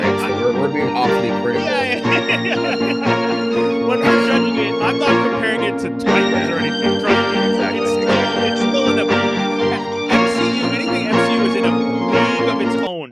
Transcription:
Already playing: G2 A#3 D4 A#4 G5
0.03 G1 G2 G3 A#3 G4 A#4 D5 D6
0.28 G1 G2 A#3 D4 G4
0.53 G1 G2 A#3 G4 A#4 A#5
0.79 G1 G2 A#3 D4 G4
1.03 G1 G2 G3 A#3 G4 A#4 D5
1.28 G1 G2 G3 A#3 D4 G4
1.54 G1 G2 A#3 G4 A#4 G6
1.80 G2
2.04 A#1 F2 A#2 A#3 C#4 F4 A#4 C#5 F5 A#6
2.29 A#1 A#2 A#3 C#4 F4 A#4
2.54 A#1 A#2 A#3 C#4 F4 A#4 F6
2.80 A#1 A#2 A#3 C#4 F4
3.04 A#1 A#2 A#3 F4 A#4 C#5 F6
3.29 A#1 A#2 A#3 C#4 F4
3.55 A#1 A#2 A#3 F4 A#4 D#6
3.73 C#6
3.81 A#2
3.90 D#6
4.05 A#1 A#2 A#3 F4 A#4 C#5 F6
4.31 A#1 A#2 A#3 C#4 F4 A#4
4.56 A#1 A#2 A#3 C#4 F4 A#4 C#6
4.81 A#1 A#2 A#3 C#4 F4
5.06 A#1 A#2 A#3 F4 A#4 C#5
5.31 A#1 A#2 A#3 C#4 F4
5.56 A#1 A#2 A#3 F4 A#4
5.84 A#2
6.06 G1 G2 G3 A#3 D4 G4 A#4 D5 G5 A#6
6.32 G1 G2 A#3 D4 G4
6.57 G1 G2 A#3 G4 A#4 G6
6.82 G1 G2 A#3 D4 G4
7.08 G1 G2 G3 A#3 G4 A#4 D5 G6
7.34 G1 G2 G3 A#3 D4 G4
7.59 G1 G2 A#3 G4 A#4 F6
7.76 D#6
7.85 G2
7.93 F6
8.09 G1 G2 G3 A#3 G4 A#4 D5 G6
8.34 G1 G2 A#3 D4 G4
8.59 G1 G2 A#3 G4 A#4 D6
8.85 G1 G2 A#3 D4 G4
9.09 G1 G2 G3 A#3 G4 A#4 D5 D6
9.35 G1 G2 G3 A#3 D4 G4
9.60 G1 G2 A#3 G4 A#4 C6
9.78 A#5
9.87 G2
9.93 D6
10.10 A#1 F2 A#2 A#3 C#4 F4 A#4 C#5 F5 F6
10.36 A#1 A#2 A#3 C#4 F4 A#4
10.61 A#1 A#2 A#3 C#4 F4 A#4
10.87 A#1 A#2 A#3 C#4 F4
11.12 A#1 A#2 A#3 F4 A#4 C#5 C#6
11.37 A#1 A#2 A#3 C#4 F4
11.62 A#1 A#2 A#3 F4 A#4 D#6
11.81 C#6
11.88 A#2
11.98 C6
12.12 A#1 A#2 A#3 F4 A#4 C#5 C6
12.37 A#1 A#2 A#3 C#4 F4 A#4
12.63 A#1 A#2 A#3 C#4 F4 A#4 A#5

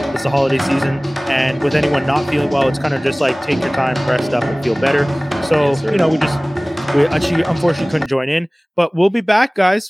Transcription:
0.02 cowbell, djembe slap, high conga
0.16 bombo rim, djembe tone
0.25 high conga, shekere
0.37 djembe slap, djembe bass, shekere
0.50 bombo rim, cowbell
0.59 djembe slap, djembe tone, low conga
0.71 djembe slap, high conga, shekere
0.81 bombo rim, bombo low, cowbell, high conga, djembe bass
1.04 djembe slap, djembe tone, high conga, shekere
1.16 bombo rim, djembe slap
1.26 cowbell, djembe slap, djembe bass
1.38 djembe slap, high conga, shekere
1.49 bombo rim, cowbell, djembe tone
1.60 bombo rim, djembe slap, djembe tone, high conga, shekere
1.71 bombo rim, bombo low, high conga, djembe bass, low conga, shekere
1.83 cowbell, djembe slap, djembe tone, high conga
1.93 bombo rim, djembe tone
2.04 djembe tone, high conga, shekere
2.16 djembe slap, djembe tone, djembe bass, shekere
2.27 bombo rim, cowbell, djembe tone
2.38 djembe tone, low conga
2.51 high conga, shekere
2.61 bombo rim, bombo low, cowbell, high conga, djembe bass
2.84 djembe slap, djembe tone, high conga, shekere
2.96 bombo rim, low conga
3.06 cowbell, djembe bass
3.18 djembe slap, shekere
3.28 bombo rim, cowbell, djembe slap, djembe tone
3.41 bombo rim, djembe slap, high conga, shekere
3.51 bombo low, djembe bass, low conga, shekere
3.62 bombo rim, cowbell, djembe slap
3.74 bombo rim, djembe slap, djembe tone
3.87 high conga
3.96 djembe slap, djembe bass, shekere
4.08 bombo rim, cowbell, djembe slap
4.19 djembe tone, high conga, low conga
4.30 djembe slap, shekere
4.41 bombo rim, bombo low, cowbell, high conga, djembe bass, shekere
4.63 djembe slap, djembe tone, shekere
4.75 bombo rim, high conga, low conga, shekere
4.86 cowbell, djembe slap, djembe bass
4.98 djembe tone, high conga, shekere
5.09 cowbell, djembe tone, shekere
5.21 bombo rim, djembe slap
5.31 bombo rim, bombo low, djembe slap, high conga, low conga, djembe bass, shekere
5.43 cowbell, djembe slap, djembe tone, high conga
5.54 bombo rim, djembe tone
5.66 high conga, shekere
5.76 djembe slap, djembe bass, shekere
5.88 bombo rim, cowbell
5.99 djembe tone, low conga
6.11 high conga, shekere
6.21 bombo rim, bombo low, cowbell, djembe slap, high conga, djembe bass
6.33 djembe tone
6.44 djembe slap, djembe tone, high conga
6.56 bombo rim, djembe bass, low conga
6.66 cowbell, djembe tone, djembe bass
6.77 djembe slap, high conga, shekere
6.88 bombo rim, cowbell, djembe slap, djembe tone
6.99 bombo rim, djembe slap, djembe tone, high conga, shekere
7.11 bombo rim, bombo low, djembe tone, high conga, djembe bass, low conga, shekere
7.22 cowbell, djembe slap, high conga, djembe bass
7.33 bombo rim, djembe tone
7.45 djembe slap, high conga, shekere
7.55 djembe slap, djembe bass, shekere
7.68 bombo rim, cowbell
7.78 djembe tone, low conga
7.90 high conga, shekere
8.01 bombo rim, bombo low, cowbell, high conga, djembe bass

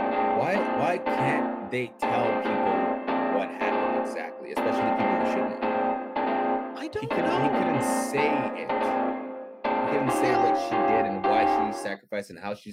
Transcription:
Already playing: A#2 G#3 C4 D4
0.11 A#2 G#3 C4 D4
0.54 A#2 G#3 C4 D4
1.06 A#2 G#3 C4 D4
1.17 A#2 G#3 C4 D4
2.02 A#2 G#3 C4 D4
2.23 A#2 G#3 C4 D4
2.45 A#2 G#3 C4 D4
2.65 A#2 G#3 C4 D4
3.08 A#2 G#3 C4 D4
3.61 A#2 G#3 C4 D4
3.71 A#2 G#3 C4 D4
4.57 A#2 G#3 C4 D4
4.78 A#2 G#3 C4 D4
4.98 A#2 G#3 C4 D4
5.20 A#2 G#3 C4 D4
5.62 A#2 G#3 C4 D4
6.16 A#2 G#3 C4 D4
6.26 A#2 G#3 C4 D4
7.11 A#2 G#3 C4 D4
7.31 A#2 G#3 C4 D4
7.52 A#2 G#3 C4 D4
7.74 A#2 G#3 C4 D4
8.17 A#2 G#3 C4 D4
8.69 A#2 G#3 C4 D4
8.80 A#2 G#3 C4 D4
9.65 A#2 G#3 C4 D4
9.86 A#2 G#3 C4 D4
10.07 D#3 C#4 F4 G4
10.29 D#3 C#4 F4 G4
10.72 D#3 C#4 F4 G4
11.24 D#3 C#4 F4 G4
11.34 D#3 C#4 F4 G4

